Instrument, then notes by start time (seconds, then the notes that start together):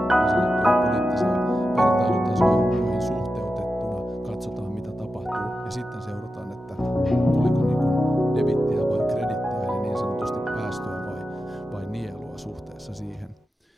grand piano
Already playing: C#2 F#3 B3 D#4 E5 A5 C#6 E6
0.10 D#4 F#5 B5 D#6 F#6
0.37 F#3
0.65 B3 D#5 G#5 B5 D#6
0.92 D#4
1.20 F#3
1.49 B3
1.78 G#2 C#5 F#5 A5 C#6
2.09 F#3
2.37 B1 F#3 A#3 D#4 F#4 B5
2.42 B4 E5 G#5
5.25 F#5 A#5
5.32 D#6 F#6
6.78 B1
6.95 F#2
7.11 B2
7.27 D#3
7.45 F#3
7.61 B3
7.80 C#4
7.97 D#4
8.17 F#4
8.37 G#4
8.56 B4
8.78 C#5
9.00 D#5
9.22 F#5
9.44 G#5
9.69 B5
9.95 C#6
10.22 D#6
10.47 F#6